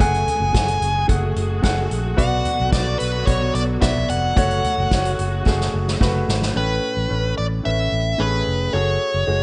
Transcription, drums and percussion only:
0.00 kick loud
0.00 closed hi-hat loud
0.14 closed hi-hat soft
0.28 closed hi-hat medium
0.28 floor tom medium
0.55 kick loud
0.55 snare loud
0.55 closed hi-hat medium
0.68 closed hi-hat medium
0.82 closed hi-hat medium
1.09 kick loud
1.09 closed hi-hat medium
1.36 closed hi-hat medium
1.63 kick loud
1.63 snare loud
1.63 closed hi-hat medium
1.91 closed hi-hat medium
2.18 kick loud
2.18 closed hi-hat medium
2.45 closed hi-hat medium
2.45 floor tom medium
2.72 kick loud
2.72 snare loud
2.72 closed hi-hat medium
3.00 closed hi-hat medium
3.27 kick loud
3.27 closed hi-hat medium
3.55 closed hi-hat medium
3.82 kick loud
3.82 snare loud
3.82 closed hi-hat medium
3.96 floor tom medium
4.09 closed hi-hat medium
4.37 kick loud
4.37 closed hi-hat loud
4.51 closed hi-hat soft
4.64 closed hi-hat medium
4.64 floor tom medium
4.91 kick loud
4.91 snare loud
4.91 closed hi-hat medium
5.05 closed hi-hat medium
5.19 closed hi-hat medium
5.46 kick loud
5.46 snare medium
5.60 snare medium
5.88 snare medium
6.01 kick loud
6.01 snare medium
6.28 snare medium
6.42 snare medium

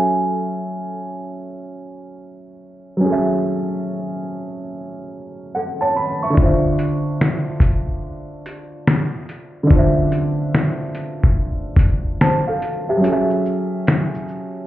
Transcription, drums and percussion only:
6.37 kick loud
6.79 closed hi-hat medium
7.21 finger snap medium
7.21 snare medium
7.60 kick medium
7.60 closed hi-hat medium
8.46 closed hi-hat medium
8.87 finger snap medium
8.87 snare loud
9.29 closed hi-hat medium
9.71 kick loud
10.12 closed hi-hat medium
10.54 finger snap medium
10.54 snare medium
10.95 closed hi-hat medium
11.23 kick medium
11.76 kick loud
11.76 closed hi-hat medium
12.21 finger snap medium
12.21 snare medium
12.62 closed hi-hat medium
13.04 closed hi-hat medium
13.04 shaker medium
13.30 shaker soft
13.45 shaker soft
13.87 finger snap medium
13.87 snare medium
13.87 closed hi-hat medium
13.87 shaker medium
14.14 shaker soft
14.28 shaker soft

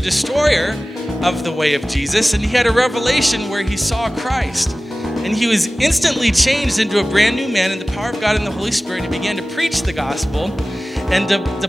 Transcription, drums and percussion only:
0.11 closed hi-hat medium
0.24 snare loud
0.36 closed hi-hat soft
0.47 kick loud
0.47 crash medium
0.60 closed hi-hat medium
0.72 closed hi-hat loud
0.96 closed hi-hat medium
1.10 closed hi-hat medium
1.22 snare loud
1.46 closed hi-hat medium
1.60 closed hi-hat medium
1.71 closed hi-hat medium
1.84 closed hi-hat soft
1.95 kick medium
1.95 closed hi-hat medium
2.08 closed hi-hat medium
2.21 snare loud
2.33 kick loud
2.33 closed hi-hat soft
2.44 kick medium
2.44 closed hi-hat medium
2.57 closed hi-hat medium
2.69 kick loud
2.69 closed hi-hat loud
2.82 closed hi-hat soft
2.94 closed hi-hat medium
3.07 closed hi-hat medium
3.19 snare loud
3.31 closed hi-hat soft
3.43 snare soft
3.43 open hi-hat medium
3.56 closed hi-hat medium
3.67 kick medium
3.67 closed hi-hat medium
3.81 closed hi-hat soft
3.92 kick medium
3.92 closed hi-hat medium
4.05 closed hi-hat medium
4.17 snare loud
4.30 kick medium
4.41 kick medium
4.41 open hi-hat medium
4.54 closed hi-hat medium
4.66 kick loud
4.66 closed hi-hat loud
4.79 closed hi-hat soft
4.91 closed hi-hat medium
5.04 closed hi-hat medium
5.16 snare loud
5.40 closed hi-hat medium
5.54 closed hi-hat medium
5.65 closed hi-hat medium
5.90 kick medium
5.90 closed hi-hat medium
6.04 closed hi-hat medium
6.16 snare loud
6.28 kick loud
6.28 closed hi-hat soft
6.39 kick loud
6.39 closed hi-hat medium
6.53 closed hi-hat medium
6.64 kick loud
6.64 closed hi-hat loud
6.78 closed hi-hat soft
6.90 closed hi-hat medium
7.02 closed hi-hat medium
7.15 snare loud
7.28 snare soft
7.39 closed hi-hat medium
7.52 closed hi-hat medium
7.63 closed hi-hat medium
7.77 closed hi-hat soft
7.87 kick medium
7.87 closed hi-hat medium
8.01 closed hi-hat medium
8.13 snare loud
8.37 kick loud
8.37 closed hi-hat medium
8.49 closed hi-hat medium
8.61 closed hi-hat loud
8.74 closed hi-hat soft
8.86 closed hi-hat medium
8.99 closed hi-hat medium
9.11 snare loud
9.23 snare soft
9.23 closed hi-hat soft
9.36 snare soft
9.36 closed hi-hat medium
9.49 closed hi-hat medium
9.59 closed hi-hat medium
9.74 closed hi-hat soft
9.84 kick medium
9.84 closed hi-hat medium
9.98 closed hi-hat medium
10.10 snare loud
10.23 kick loud
10.34 kick medium
10.34 closed hi-hat medium
10.46 closed hi-hat medium
10.59 kick loud
10.59 snare loud
10.59 crash medium
10.96 kick loud
10.96 snare loud
11.08 kick loud
11.08 snare loud
11.46 kick loud
11.46 snare loud

